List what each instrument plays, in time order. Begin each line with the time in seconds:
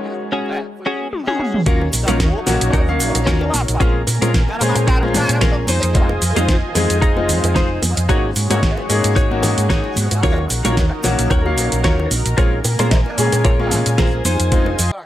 Already playing: analog synth pad G#3 F#4 C#5 G#5, grand piano G#3 C#4 D#4 F#4 A#4
0.05 muted clean electric guitar stroke
0.32 clean electric guitar C#4 F#4 G#4
0.86 clean electric guitar C#4 F#4 G#4
1.13 high tom
1.27 clean electric guitar C#4 F#4 G#4, high tom
1.40 mid tom
1.54 mid tom
1.66 fingered electric bass D#2, grand piano F#3 A#3 C#4 F4, clean electric guitar C#4 D#4 F#4 A#4, analog synth pad D#4 F#4 A#4 C#5, kick, closed hi-hat, cabasa, shaker
1.81 high bongo
1.92 fingered electric bass A#1, open hi-hat, cabasa, shaker
2.07 fingered electric bass A#1, grand piano F#3 A#3 C#4 F4, clean electric guitar C#4 D#4 F#4 A#4, closed hi-hat, high bongo, high conga, low conga, cabasa, shaker
2.20 fingered electric bass D#2, kick, snare, closed hi-hat, cabasa, shaker
2.46 fingered electric bass A#1, grand piano F#3 A#3 C#4 F#4, muted clean electric guitar stroke, snare, open hi-hat, high bongo, cabasa, shaker
2.61 fingered electric bass A#1, closed hi-hat, cabasa, shaker
2.73 fingered electric bass D#2, clean electric guitar C#4 D#4 F#4 A#4, kick, closed hi-hat, high bongo, cabasa, shaker
2.88 grand piano F#3 A#3 C#4 F5, high conga
3.00 fingered electric bass A#1, open hi-hat, cabasa, shaker
3.15 fingered electric bass A#1, closed hi-hat, high bongo, cabasa, shaker
3.27 fingered electric bass D#2, grand piano F#3 A#3 C#4 F4, clean electric guitar C#4 D#4 F#4 A#4, kick, snare, closed hi-hat, cabasa, shaker
3.41 high bongo
3.54 fingered electric bass A#1, open hi-hat, high conga, cabasa, shaker
3.68 fingered electric bass A#1, closed hi-hat, cabasa, shaker
3.80 fingered electric bass A#1, grand piano G#3 C4 C#4 F4, analog synth pad A#3 G#5 A#5, clean electric guitar C#4 F4 G#4 A#4, kick, closed hi-hat, high bongo, cabasa, shaker
4.07 fingered electric bass A#2, open hi-hat, high bongo, cabasa, shaker
4.21 fingered electric bass A#2, grand piano G#3 C4 C#4 F4, clean electric guitar C#4 F4 G#4 A#4, closed hi-hat, high conga, low conga, cabasa, shaker
4.34 fingered electric bass A#1, kick, snare, closed hi-hat, cabasa, shaker
4.49 high bongo
4.60 fingered electric bass A#2, grand piano G#3 C#4 G#4 C5, muted clean electric guitar stroke, open hi-hat, cabasa, shaker
4.75 fingered electric bass A#2, closed hi-hat, high bongo, cabasa, shaker
4.87 fingered electric bass A#1, clean electric guitar C#4 F4 G#4 A#4, kick, closed hi-hat, cabasa, shaker
5.02 grand piano G#3 C#4 F4 C5, high conga
5.14 fingered electric bass A#2, snare, open hi-hat, high bongo, cabasa, shaker
5.29 fingered electric bass A#2, closed hi-hat, cabasa, shaker
5.41 fingered electric bass A#1, grand piano G#3 C4 C#4 F4, clean electric guitar C#4 F4 G#4 A#4, kick, snare, closed hi-hat, high bongo, cabasa, shaker
5.67 fingered electric bass F2, clean electric guitar D#4 F4 G#4 C5, analog synth pad F4 C5 D#5 G#5, open hi-hat, high conga, cabasa, shaker
5.82 fingered electric bass F2, closed hi-hat, high bongo, cabasa, shaker
5.94 fingered electric bass F1, grand piano G#3 C4 D#4 F4, kick, closed hi-hat, cabasa, shaker
6.09 high bongo
6.22 fingered electric bass F2, open hi-hat, cabasa, shaker
6.36 fingered electric bass F2, grand piano G#3 C4 D#4 F4, clean electric guitar D#4 F4 G#4 C5, closed hi-hat, high conga, low conga, cabasa, shaker
6.49 fingered electric bass F1, kick, snare, closed hi-hat, high bongo, cabasa, shaker
6.75 fingered electric bass F2, grand piano G#3 C4 D#4 G#4, muted clean electric guitar stroke, snare, open hi-hat, high bongo, cabasa, shaker
6.90 fingered electric bass F2, closed hi-hat, cabasa, shaker
7.02 fingered electric bass F1, clean electric guitar D#4 F4 G#4 D#5, kick, closed hi-hat, cabasa, shaker
7.16 grand piano G#3 C4 D#4 F4, high bongo, high conga
7.29 fingered electric bass F2, open hi-hat, cabasa, shaker
7.44 fingered electric bass F2, closed hi-hat, high bongo, cabasa, shaker
7.55 fingered electric bass F1, grand piano G#3 C4 D#4 F4, clean electric guitar D#4 F4 G#4 C5, kick, snare, closed hi-hat, cabasa, shaker
7.82 fingered electric bass F2, open hi-hat, high bongo, high conga, cabasa, shaker
7.97 fingered electric bass F2, closed hi-hat, cabasa, shaker
8.09 fingered electric bass G#1, analog synth pad G#3 F#4 G#4 C#5, grand piano A#3 C#4 D#4 F#4, clean electric guitar D#4 F#4 G#4 C#5, kick, closed hi-hat, high bongo, cabasa, shaker
8.36 fingered electric bass G#2, open hi-hat, cabasa, shaker
8.50 fingered electric bass G#2, grand piano A#3 C#4 D#4 F#4, clean electric guitar D#4 F#4 G#4 C#5, closed hi-hat, high bongo, high conga, low conga, cabasa, shaker
8.63 fingered electric bass G#1, kick, snare, closed hi-hat, cabasa, shaker
8.77 high bongo
8.89 fingered electric bass G#2, grand piano A#3 C#4 D#4 G#4, muted clean electric guitar stroke, open hi-hat, cabasa, shaker
9.04 fingered electric bass G#2, closed hi-hat, cabasa, shaker
9.16 fingered electric bass G#1, clean electric guitar D#4 F#4 G#4 C#5, kick, closed hi-hat, high bongo, cabasa, shaker
9.30 grand piano A#3 C#4 D#4 F#4, high conga
9.43 fingered electric bass G#2, snare, open hi-hat, high bongo, cabasa, shaker
9.58 fingered electric bass G#2, closed hi-hat, cabasa, shaker
9.70 fingered electric bass G#1, grand piano A#3 C#4 D#4 F#4, clean electric guitar D#4 F#4 G#4 C#5, kick, snare, closed hi-hat, cabasa, shaker
9.84 high bongo
9.96 fingered electric bass G#2, open hi-hat, high conga, cabasa, shaker
10.11 fingered electric bass G#2, closed hi-hat, high bongo, cabasa, shaker
10.23 fingered electric bass D#2, grand piano F#3 A#3 C#4 F4, clean electric guitar D#4 F#4 A#4 C#5, analog synth pad D#4 A#4, kick, closed hi-hat, cabasa, shaker
10.38 high bongo
10.49 fingered electric bass A#1, open hi-hat, cabasa, shaker
10.65 fingered electric bass A#1, grand piano F#3 A#3 C#4 F4, clean electric guitar D#4 F#4 A#4 C#5, closed hi-hat, high bongo, high conga, low conga, cabasa, shaker
10.77 fingered electric bass D#2, kick, snare, closed hi-hat, cabasa, shaker
11.03 fingered electric bass A#1, grand piano F#3 A#3 C#4 F#4, muted clean electric guitar stroke, snare, open hi-hat, high bongo, cabasa, shaker
11.19 fingered electric bass A#1, closed hi-hat, cabasa, shaker
11.30 clean electric guitar D#4 F#4 A#4 C#5, kick, closed hi-hat, high bongo, cabasa, shaker
11.45 grand piano F#3 A#3 C#4 F5, high conga
11.57 fingered electric bass A#1, open hi-hat, cabasa, shaker
11.72 fingered electric bass A#1, closed hi-hat, high bongo, cabasa, shaker
11.84 fingered electric bass D#2, grand piano F#3 A#3 C#4 F4, clean electric guitar D#4 F#4 A#4 C#5, kick, snare, closed hi-hat, cabasa, shaker
11.99 high bongo
12.11 fingered electric bass A#1, open hi-hat, high conga, cabasa, shaker
12.26 fingered electric bass A#1, closed hi-hat, cabasa, shaker
12.37 fingered electric bass A#1, grand piano G#3 C4 C#4 F4, analog synth pad A#3 G#5, clean electric guitar F4 G#4 A#4 C#5, kick, closed hi-hat, high bongo, cabasa, shaker
12.64 fingered electric bass A#2, open hi-hat, high bongo, cabasa, shaker
12.79 fingered electric bass A#2, grand piano G#3 C4 C#4 F4, clean electric guitar F4 G#4 A#4 C5, closed hi-hat, high conga, low conga, cabasa, shaker
12.91 fingered electric bass A#1, kick, snare, closed hi-hat, cabasa, shaker
13.06 high bongo
13.17 fingered electric bass A#2, grand piano G#3 C#4 G#4, muted clean electric guitar stroke, open hi-hat, cabasa, shaker
13.32 fingered electric bass A#2, closed hi-hat, high bongo, cabasa, shaker
13.44 fingered electric bass A#1, clean electric guitar F4 G#4 A#4 C#5, kick, closed hi-hat, cabasa, shaker
13.59 grand piano G#3 C#4 F4, high conga
13.71 fingered electric bass A#2, snare, open hi-hat, high bongo, cabasa, shaker
13.86 fingered electric bass A#2, closed hi-hat, cabasa, shaker
13.98 fingered electric bass A#1, grand piano G#3 C4 C#4 F4, clean electric guitar F4 G#4 A#4 C5, kick, snare, closed hi-hat, high bongo, cabasa, shaker
14.25 fingered electric bass F2, clean electric guitar D#4 F4 G#4 C5, analog synth pad F4 C5 D#5, open hi-hat, high conga, cabasa, shaker
14.39 fingered electric bass F2, closed hi-hat, high bongo, cabasa, shaker
14.52 fingered electric bass F1, grand piano G#3 C4 D#4 F4, kick, closed hi-hat, cabasa, shaker
14.66 high bongo
14.79 fingered electric bass F2, open hi-hat, cabasa, shaker